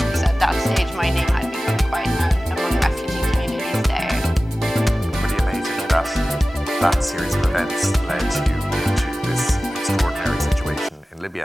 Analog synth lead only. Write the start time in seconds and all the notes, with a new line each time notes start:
Already playing: D5
0.51 E5
1.02 E5
1.79 G5
2.30 E5
2.56 D5
2.82 C5
3.07 C5
3.59 D5
3.85 E5
4.62 D5
5.14 D5
5.39 G5
5.90 E5
5.98 D5
6.05 E5
6.42 D5
6.49 E5
6.57 D5
6.81 C5
7.18 B4
7.45 D5
7.96 E5
8.72 G5
9.24 G5
10.00 E5
10.26 D5
10.77 E5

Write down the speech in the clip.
Because at that stage, my name had become quite known among refugee communities there. It's pretty amazing that that series of events led you into this extraordinary situation in Libya.